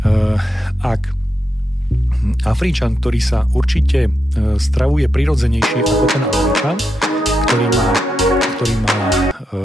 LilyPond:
<<
  \new Staff \with { instrumentName = "Supersaw synth" } { \time 4/4 \key gis \dorian \tempo 4 = 129 r1 | r1 | r1 | <dis' gis' b'>4 r8 <dis' gis' b'>16 <dis' gis' cis''>8 r8. <dis' gis' b'>16 <dis' gis' dis''>8. |
<cis' fis' ais'>4 <cis' fis' cis''>8 <cis' fis' ais'>16 <cis' fis' cis''>8 r8. <cis' fis' ais'>16 <cis' fis' dis''>8. | }
  \new Staff \with { instrumentName = "Analog synth bass" } { \clef bass \time 4/4 \key gis \dorian fis,,1 | b,,1 | cis,1 | r8 gis,,8 r8 gis,,8 r8 gis,,8 r8 gis,,8 |
r8 fis,,8 r8 fis,,8 r8 fis,,8 r8 fis,,8 | }
  \new DrumStaff \with { instrumentName = "Drums" } \drummode { \time 4/4 r4 r4 r4 r4 | r4 r4 r4 r4 | r4 r4 r4 r4 | <hc bd>8 hho8 <hc bd>8 hho8 <hc bd>8 hho8 <hc bd>8 hho8 |
<hc bd>8 hho8 <hc bd>8 hho8 <hc bd>8 hho8 <hc bd>8 hho8 | }
>>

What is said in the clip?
ak Afričan, ktorý sa určite e, stravuje prirodzenejšie ako ten Američan, ktorý má, ktorý má e,